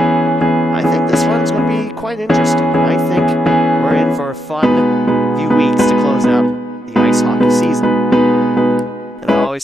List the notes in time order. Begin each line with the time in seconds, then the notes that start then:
Already playing: E3 B3 C#4 G#4
0.41 E3 B3 C#4 G#4
0.84 E3 B3 C#4 G#4
1.13 E3 B3 C#4 G#4
1.57 E3 B3 C#4 G#4
2.29 E3 B3 C#4 G#4
2.74 E3 B3 C#4 G#4
3.17 E3 B3 C#4 G#4
3.46 E3 B3 C#4 G#4
3.91 E3 B3 C#4 G#4
4.62 B2 G#3 B3 D#4 B4
5.07 B2 G#3 B3 D#4 B4
5.50 B2 G#3 B3 D#4 B4
5.79 B2 G#3 B3 D#4 B4
6.24 B2 G#3 B3 D#4 B4
6.96 B2 G#3 B3 D#4 B4
7.40 B2 G#3 B3 D#4 B4
7.83 B2 G#3 B3 D#4 B4
8.12 B2 G#3 B3 D#4 B4
8.56 B2 G#3 B3 D#4 B4
9.28 G#3 C#4 E4 B4